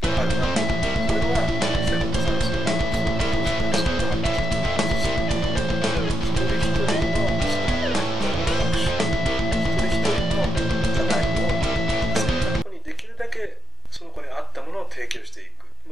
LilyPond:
<<
  \new Staff \with { instrumentName = "Lead electric guitar" } { \time 4/4 \key a \minor \tempo 4 = 114 c''4 e''4 e''4 d''8. r16 | c''4 e''4 e''4 c''8. r16 | e''4 e''4 d''8 c''4 r8 | c''4 e''4 e''4 r4 |
c''4 e''4 e''4 d''8. r16 | c''4 e''4 e''4 c''8. r16 | }
  \new Staff \with { instrumentName = "Distorted electric guitar" } { \clef bass \time 4/4 \key a \minor <a, e>16 <a, e>16 <a, e>16 <f c'>16 <a, e>16 <a, e>16 <c g>16 <a, e>16 <a, e>16 <a, e>16 <a, e>16 <a, e>16 <a, e>16 <a, e>16 <a, e>16 <a, e>16 | <a, e>16 <a, e>16 <a, e>16 <a, e>16 <a, e>16 <a, e>16 <a, e>16 <a, e>16 <c g>16 <a, e>16 <a, e>16 <a, e>16 <a, e>16 <e b>16 <a, e>16 <a, e>16 | <a, e>16 <a, e>16 <a, e>16 <f c'>16 <a, e>16 <a, e>16 <c g>16 <a, e>16 <a, e>16 <a, e>16 <a, e>16 <a, e>16 <a, e>16 <a, e>16 <a, e>16 <a, e>16 | <a, e>16 <a, e>16 <a, e>16 <a, e>16 <a, e>16 <a, e>16 <a, e>16 <a, e>16 <g, d g>8 <e b e'>8 <a, e a>8 <c g>16 <a, e>16 |
<a, e>16 <a, e>16 <a, e>16 <f c'>16 <a, e>16 <a, e>16 <c g>16 <a, e>16 <a, e>16 <a, e>16 <a, e>16 <a, e>16 <a, e>16 <a, e>16 <a, e>16 <a, e>16 | <a, e>16 <a, e>16 <a, e>16 <a, e>16 <a, e>16 <a, e>16 <a, e>16 <a, e>16 <c g>16 <a, e>16 <a, e>16 <a, e>16 <a, e>16 <e b>16 <a, e>16 <a, e>16 | }
  \new Staff \with { instrumentName = "Distorted electric guitar" } { \clef bass \time 4/4 \key a \minor <a, e>16 <a, e>16 <a, e>16 <f c'>16 <a, e>16 <a, e>16 <c g>16 <a, e>16 <a, e>16 <a, e>16 <a, e>16 <a, e>16 <a, e>16 <a, e>16 <a, e>16 <a, e>16 | <a, e>16 <a, e>16 <a, e>16 <a, e>16 <a, e>16 <a, e>16 <a, e>16 <a, e>16 <c g>16 <a, e>16 <a, e>16 <a, e>16 <a, e>16 <e b>16 <a, e>16 <a, e>16 | <a, e>16 <a, e>16 <a, e>16 <f c'>16 <a, e>16 <a, e>16 <c g>16 <a, e>16 <a, e>16 <a, e>16 <a, e>16 <a, e>16 <a, e>16 <a, e>16 <a, e>16 <a, e>16 | <a, e>16 <a, e>16 <a, e>16 <a, e>16 <a, e>16 <a, e>16 <a, e>16 <a, e>16 <g, d g>8 <e b e'>8 <a, e a>8 <c g>16 <a, e>16 |
<a, e>16 <a, e>16 <a, e>16 <f c'>16 <a, e>16 <a, e>16 <c g>16 <a, e>16 <a, e>16 <a, e>16 <a, e>16 <a, e>16 <a, e>16 <a, e>16 <a, e>16 <a, e>16 | <a, e>16 <a, e>16 <a, e>16 <a, e>16 <a, e>16 <a, e>16 <a, e>16 <a, e>16 <c g>16 <a, e>16 <a, e>16 <a, e>16 <a, e>16 <e b>16 <a, e>16 <a, e>16 | }
  \new Staff \with { instrumentName = "Bass clarinet" } { \clef bass \time 4/4 \key a \minor a,16 a,16 a,16 f,16 a,16 a,16 c,16 a,16 a,16 a,16 a,16 a,16 a,16 a,16 a,16 a,16 | a,16 a,16 a,16 a,16 a,16 a,16 a,16 a,16 c,16 a,16 a,16 a,16 a,16 e,16 a,16 a,16 | a,16 a,16 a,16 f,16 a,16 a,16 c,16 a,16 a,16 a,16 a,16 a,16 a,16 a,16 a,16 a,16 | a,16 r16 a,16 a,16 a,16 a,16 a,16 a,16 g,8 e,8 a,8 c,16 a,16 |
a,16 a,16 a,16 f,16 a,16 a,16 c,16 a,16 a,16 a,16 a,16 a,16 a,16 a,16 a,16 a,16 | a,16 a,16 a,16 a,16 a,16 a,16 a,16 a,16 c,16 a,16 a,16 a,16 a,16 e,16 a,16 a,16 | }
  \new DrumStaff \with { instrumentName = "Drums" } \drummode { \time 4/4 <bd cymr>16 bd16 <bd cymr>16 bd16 <cymr sn>16 bd16 <bd cymr>16 bd16 <bd cymr>16 bd16 <bd cymr>16 bd16 <cymr sn>16 bd16 <bd cymr>16 bd16 | <bd cymr>16 bd16 <bd cymr>16 bd16 <cymr sn>16 bd16 <bd cymr>16 bd16 <bd cymr>16 bd16 <bd cymr>16 bd16 <cymr sn>16 bd16 <bd cymr>16 bd16 | <bd cymr>16 bd16 <bd cymr>16 bd16 <cymr sn>16 bd16 <bd cymr>16 bd16 <bd cymr>16 bd16 <bd cymr>16 bd16 <cymr sn>16 bd16 <bd cymr>16 bd16 | <bd cymr>16 bd16 <bd cymr>16 bd16 <cymr sn>16 bd16 <bd cymr>16 bd16 <bd cymr>8 <bd cymr>8 <cymr sn>8 sn16 tomfh16 |
<cymc bd cymr>16 bd16 <bd cymr>16 bd16 <cymr sn>16 bd16 <bd cymr>16 bd16 <bd cymr>16 bd16 <bd cymr>16 bd16 <cymr sn>16 bd16 <bd cymr>16 bd16 | <bd cymr>16 bd16 <bd cymr>16 bd16 <cymr sn>16 bd16 <bd cymr>16 bd16 <bd cymr>16 bd16 <bd cymr>16 bd16 <cymr sn>16 bd16 <bd cymr>16 bd16 | }
>>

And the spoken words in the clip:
あるなと思ってるそれは出来た君の算数がもう創業当時からずっとずっとこう進めている一人一人のスタートラインからの学習一人一人の課題を正確にできるだけその子に合ったものを提供していく。